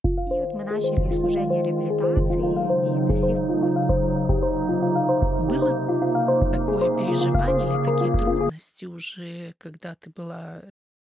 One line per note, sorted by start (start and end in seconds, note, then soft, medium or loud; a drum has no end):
0.04 1.88 D#3 medium
0.04 1.88 G#3 medium
0.04 0.15 F4 loud
0.04 1.88 F4 medium
0.04 kick loud
0.18 0.24 F5 loud
0.31 0.41 C5 loud
0.71 0.83 G#4 medium
0.84 0.90 C5 loud
0.97 kick loud
1.11 1.17 F4 medium
1.24 1.34 F4 loud
1.37 1.43 F5 loud
1.50 1.61 C5 loud
1.90 4.27 C#3 medium
1.90 4.27 F#3 medium
1.90 6.37 D#4 medium
1.90 2.03 G#4 medium
2.04 2.10 C5 loud
2.17 kick loud
2.30 2.36 F4 medium
2.43 2.54 F4 loud
2.57 2.63 F5 loud
2.70 2.80 C5 loud
3.10 3.22 G#4 medium
3.10 kick loud
3.23 3.29 C5 loud
3.49 3.56 F4 medium
3.63 3.73 F4 loud
3.76 3.82 F5 loud
3.89 4.00 C5 loud
3.89 kick loud
4.29 6.39 C3 medium
4.29 8.49 A#3 medium
4.29 4.42 G4 medium
4.29 kick loud
4.42 4.49 C5 loud
4.69 4.75 F4 medium
4.82 4.93 F4 loud
4.95 5.02 F5 loud
5.09 5.19 C5 loud
5.22 kick loud
5.49 5.61 G4 medium
5.62 5.68 C5 loud
5.88 5.95 F4 medium
6.02 6.12 F4 loud
6.15 6.21 F5 loud
6.28 6.39 C5 loud
6.42 8.49 C#3 medium
6.42 8.49 G#4 medium
6.42 kick loud
6.68 6.81 G#4 medium
6.81 6.88 C5 loud
7.08 7.14 F4 medium
7.21 7.32 F4 loud
7.35 7.41 F5 loud
7.35 kick loud
7.48 7.58 C5 loud
7.88 8.00 A#4 medium
8.01 8.11 F4 medium
8.14 kick loud
8.27 8.38 F4 medium
8.41 8.49 G#4 medium